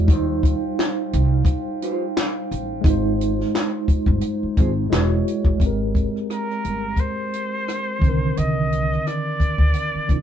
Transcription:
Already playing: tine electric piano E4 C#5
0.05 tine electric piano G3 D#4, kick
0.09 upright bass D#2, glass harmonica D#4 C5 F5 G5, tine electric piano F4, closed hi-hat
0.13 tine electric piano C5
0.43 kick, closed hi-hat
0.79 snare, clap, closed hi-hat
1.13 upright bass C2, closed hi-hat
1.45 muted clean electric guitar stroke, kick, closed hi-hat
1.82 clean electric guitar F4 G4 C5, closed hi-hat
2.17 snare, clap, closed hi-hat
2.51 upright bass A1, closed hi-hat
2.81 upright bass G#1, tine electric piano G#3 D#4, glass harmonica G#3 F4, kick
2.85 glass harmonica D#4, tine electric piano F4, closed hi-hat
2.90 tine electric piano C5
3.21 closed hi-hat
3.40 snare
3.55 snare, clap, closed hi-hat
3.88 muted upright bass stroke, kick, closed hi-hat
4.06 upright bass G1, kick
4.21 closed hi-hat
4.43 muted upright bass stroke
4.57 upright bass G#1, clean electric guitar F4 G#4 C5, kick, closed hi-hat
4.90 upright bass E1, tine electric piano G#3 E4 F#4, glass harmonica E4 G#4 C#5, snare, clap, closed hi-hat
4.95 tine electric piano B4
5.01 tine electric piano C#5
5.28 closed hi-hat
5.45 upright bass A1, kick
5.57 upright bass G#1, tine electric piano G#3 C4, kick, closed hi-hat
5.64 tine electric piano G4 A#4
5.95 kick, closed hi-hat
6.16 cross-stick
6.30 muted trumpet A#4, cross-stick, closed hi-hat
6.50 cross-stick
6.65 upright bass G1, closed hi-hat
6.96 muted trumpet C5, kick, closed hi-hat
7.34 closed hi-hat
7.68 cross-stick, closed hi-hat
7.99 upright bass C2, tine electric piano D#3 C4, kick
8.04 tine electric piano D3, closed hi-hat
8.08 tine electric piano A#4
8.37 upright bass C2, muted trumpet D#5, closed hi-hat
8.72 closed hi-hat
8.92 cross-stick
9.07 muted trumpet D5, cross-stick, closed hi-hat
9.40 muted upright bass stroke, kick, closed hi-hat
9.58 upright bass D2, kick
9.74 closed hi-hat
9.95 muted upright bass stroke
10.08 upright bass C2, tine electric piano D#3 C4 D4, kick, closed hi-hat
10.12 tine electric piano E4
10.18 tine electric piano F4

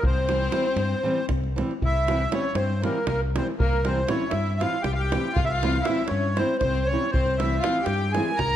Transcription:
0.03 fingered electric bass C2, violin C4, accordion C5, davul low
0.16 davul high
0.29 nylon-string guitar E3 G3 C4 E4, davul high
0.41 davul high
0.51 nylon-string guitar E3 G3 C4 E4, davul high
0.65 davul high
0.76 fingered electric bass G2, davul high
0.91 davul high
1.03 nylon-string guitar E3 G3 C4 E4
1.18 davul high
1.29 fingered electric bass C2, davul high, davul low
1.44 davul high
1.56 nylon-string guitar E3 G3 C4 E4, davul high
1.71 davul high
1.82 fingered electric bass C2, violin E4, accordion E5, davul low
1.97 davul high
2.08 nylon-string guitar E3 G3 C4 E4, davul high
2.32 nylon-string guitar E3 G3 C4 E4, violin C#4, accordion C#5, davul high
2.54 fingered electric bass G2, violin C4, accordion C5, davul high
2.70 davul high
2.82 nylon-string guitar E3 G3 C4 E4, violin A#3, accordion A#4, davul high
2.95 davul high
3.07 fingered electric bass C2, violin A#3, accordion A#4, davul high, davul low
3.22 davul high
3.36 nylon-string guitar E3 G3 C4 E4, violin C4, accordion C5, davul high
3.58 fingered electric bass C2, violin A#3, accordion A#4, davul low
3.73 davul high
3.84 nylon-string guitar E3 G3 C4 E4, violin C4, accordion C5, davul high
3.98 davul high
4.07 nylon-string guitar E3 G3 C4 E4, violin C#4, accordion C#5, davul high
4.29 fingered electric bass G2, violin E4, accordion E5, davul high
4.46 davul high
4.60 nylon-string guitar E3 G3 C4 E4, violin F4, accordion F5, davul high
4.73 davul high
4.82 fingered electric bass C2, violin G4, accordion G5, davul high, davul low
4.93 violin F4 G4, accordion F5
4.99 accordion G5, davul high
5.12 nylon-string guitar E3 G3 C4 E4, davul high
5.33 fingered electric bass C2, violin F4, accordion F5, davul low
5.45 violin E4, accordion E5 F5
5.50 violin F4, davul high
5.62 nylon-string guitar E3 G3 C4 E4, davul high
5.74 davul high
5.82 violin E4, accordion E5, davul high
5.88 nylon-string guitar E3 G3 C4 E4
6.06 violin C#4, accordion C#5, davul high
6.11 fingered electric bass G2
6.23 davul high
6.35 nylon-string guitar E3 G3, violin C4, accordion C5, davul high
6.39 nylon-string guitar C4 E4
6.49 davul high
6.58 violin C4, accordion C5, davul high, davul low
6.64 fingered electric bass C2
6.75 davul high
6.86 violin C#4, accordion C#5
6.91 nylon-string guitar E3 G3 C4 E4
7.11 fingered electric bass C2, violin C4, accordion C5, davul low
7.26 davul high
7.38 nylon-string guitar E3, violin E4, accordion E5, davul high
7.43 nylon-string guitar G3 C4 E4
7.52 davul high
7.59 violin F4, accordion F5
7.64 nylon-string guitar E3 G3 C4 E4, davul high
7.75 davul high
7.81 violin G4, accordion G5
7.86 fingered electric bass G2, davul high
8.01 davul high
8.11 violin G#4, accordion G#5, davul high
8.15 nylon-string guitar E3 G3 C4 E4
8.27 davul high
8.32 violin A#4
8.37 fingered electric bass C2, accordion A#5, davul high, davul low

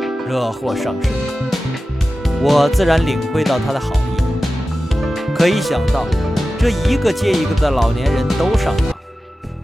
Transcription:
Already playing: fm electric piano B3 D4 E4 G4, flugelhorn G4
0.07 muted clean electric guitar stroke
0.19 clean electric guitar G3 D4 E4 B4
0.32 muted clean electric guitar stroke
0.43 muted clean electric guitar stroke
0.56 muted clean electric guitar stroke
0.67 fm electric piano B3 D4 E4 G4, muted clean electric guitar stroke
0.79 clean electric guitar G3 D4 E4 B4
0.92 muted clean electric guitar stroke
1.04 fretless electric bass C2, fm electric piano A3 C4 E4 G4, flugelhorn C5, kick, crash
1.29 closed hi-hat
1.40 fretless electric bass C3
1.52 muted fretless electric bass stroke, snare, closed hi-hat
1.65 fretless electric bass C3
1.77 closed hi-hat
1.89 fretless electric bass C2
2.01 flugelhorn B4, kick, closed hi-hat
2.25 fretless electric bass E2, fm electric piano A3 C4 E4 G4, kick, closed hi-hat
2.49 fretless electric bass C3, snare, closed hi-hat
2.73 fretless electric bass C2, kick, open hi-hat
2.85 fretless electric bass A#1
2.97 fretless electric bass A1, fm electric piano B3 C4 E4 A4, flugelhorn A4, kick, closed hi-hat
3.22 closed hi-hat
3.34 fretless electric bass A2
3.46 flugelhorn G4, muted fretless electric bass stroke, snare, closed hi-hat
3.58 fretless electric bass A2
3.70 flugelhorn A4, closed hi-hat
3.82 fretless electric bass A1
3.94 fretless electric bass B1, kick, closed hi-hat
4.18 fretless electric bass A1, fm electric piano B3 C4 E4 A4, kick, closed hi-hat
4.43 fretless electric bass C2, snare, closed hi-hat
4.67 fretless electric bass D#2, open hi-hat
4.91 fretless electric bass D2, fm electric piano A3 D4 E4 G#4, flugelhorn C5, muted clean electric guitar stroke, kick, closed hi-hat
4.98 fm electric piano A4
5.03 clean electric guitar A3 E4 A4 D5
5.15 clean electric guitar A3 E4 A4 D5, closed hi-hat
5.27 fretless electric bass D3, muted clean electric guitar stroke
5.39 muted clean electric guitar stroke, muted fretless electric bass stroke, snare, closed hi-hat, tambourine
5.51 fretless electric bass D3, clean electric guitar A3 E4 A4 D5
5.63 clean electric guitar A3 E4 A4 D5, flugelhorn B4, closed hi-hat
5.76 fretless electric bass D2, muted clean electric guitar stroke
5.88 clean electric guitar A3 E4 A4 D5, kick, closed hi-hat
6.00 muted clean electric guitar stroke
6.11 fretless electric bass E2, fm electric piano A3 D4 E4 A4, flugelhorn A4, muted clean electric guitar stroke, kick, closed hi-hat
6.24 clean electric guitar A3 E4 A4 D5
6.36 fretless electric bass D3, flugelhorn A4, muted clean electric guitar stroke, snare, closed hi-hat, tambourine
6.48 muted clean electric guitar stroke
6.60 fretless electric bass D2, clean electric guitar A3 E4 A4 D5, flugelhorn B4, kick, open hi-hat
6.72 fretless electric bass G#1, clean electric guitar A3 E4 A4 D5
6.84 fretless electric bass G1, fm electric piano B3 D4 G4 B4, clean electric guitar D4 G4 B4 D5, kick, closed hi-hat
6.96 muted clean electric guitar stroke
7.09 muted clean electric guitar stroke, closed hi-hat
7.21 fretless electric bass G2, clean electric guitar D4 G4 B4 D5
7.33 muted clean electric guitar stroke, muted fretless electric bass stroke, snare, closed hi-hat, tambourine
7.45 fretless electric bass G2, clean electric guitar D4 G4 B4 D5
7.57 muted clean electric guitar stroke, kick, closed hi-hat
7.69 fretless electric bass G1, muted clean electric guitar stroke
7.81 fretless electric bass A1, clean electric guitar D4 G4 B4 D5, kick, closed hi-hat
7.94 muted clean electric guitar stroke
8.05 fretless electric bass G1, fm electric piano B3 D4 G4 B4, flugelhorn G4, muted clean electric guitar stroke, kick, closed hi-hat
8.18 clean electric guitar D4 G4 B4 D5
8.30 fretless electric bass B1, flugelhorn G4, snare, closed hi-hat, tambourine
8.42 muted clean electric guitar stroke
8.53 fretless electric bass C#2, clean electric guitar D4 G4 B4 D5, kick, open hi-hat
8.66 muted clean electric guitar stroke
8.78 fretless electric bass C2, fm electric piano E3 G3 C4 E4 G4, flugelhorn B4, muted clean electric guitar stroke, kick, crash

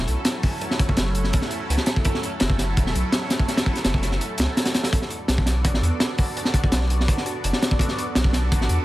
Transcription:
Already playing: analog synth pad F#3 A3 C#4 E4 A4
0.07 sub bass B1, closed hi-hat
0.25 snare, closed hi-hat
0.43 kick, open hi-hat
0.61 closed hi-hat
0.71 snare
0.79 kick, closed hi-hat
0.89 analog synth pad F#3 A3 C#4 E4 A4, kick
0.97 sub bass F#1, snare, closed hi-hat
1.06 snare
1.15 closed hi-hat
1.24 snare
1.33 kick, closed hi-hat
1.42 snare
1.51 closed hi-hat
1.69 sub bass C#2, closed hi-hat
1.78 snare
1.86 snare, closed hi-hat
1.96 kick
2.04 kick, closed hi-hat
2.15 snare
2.23 closed hi-hat
2.33 analog synth pad F#3 A3 C#4 E4 A4
2.40 sub bass F#1, snare, closed hi-hat
2.50 kick
2.58 snare, closed hi-hat
2.77 sub bass E1, kick, closed hi-hat
2.87 snare
2.95 sub bass B1, closed hi-hat
3.12 snare, closed hi-hat
3.30 snare, closed hi-hat
3.39 kick
3.48 snare, closed hi-hat
3.57 snare, closed hi-hat
3.66 kick
3.75 analog synth pad F#3 A3 C#4 E4 A4, snare, closed hi-hat
3.84 sub bass F#1, snare, closed hi-hat
3.94 kick
4.02 snare, closed hi-hat
4.12 snare
4.21 closed hi-hat
4.38 sub bass C#2, snare, closed hi-hat
4.57 snare, closed hi-hat
4.65 snare, closed hi-hat
4.74 snare, closed hi-hat
4.84 snare, closed hi-hat
4.93 kick, closed hi-hat
5.02 snare
5.10 closed hi-hat
5.19 analog synth pad B3 D4 F#4 A4 D5
5.28 sub bass B1, snare, closed hi-hat
5.38 kick
5.46 snare, closed hi-hat
5.64 sub bass A1, kick, closed hi-hat
5.74 snare
5.82 sub bass E2, closed hi-hat
6.00 snare, closed hi-hat
6.18 kick, open hi-hat
6.37 closed hi-hat
6.45 snare
6.54 kick, closed hi-hat
6.63 analog synth pad B3 D4 F#4 A4 D5, kick
6.72 sub bass B1, snare, closed hi-hat
6.82 snare
6.90 closed hi-hat
7.00 snare
7.08 kick, closed hi-hat
7.18 snare
7.26 closed hi-hat
7.44 sub bass F#1, closed hi-hat
7.53 snare
7.62 snare, closed hi-hat
7.71 kick
7.79 kick, closed hi-hat
7.89 snare
7.98 closed hi-hat
8.07 analog synth pad B3 D4 F#4 A4 D5
8.15 sub bass B1, snare, closed hi-hat
8.24 kick
8.33 snare, closed hi-hat
8.52 sub bass A1, kick, closed hi-hat
8.61 snare
8.69 sub bass E2, closed hi-hat

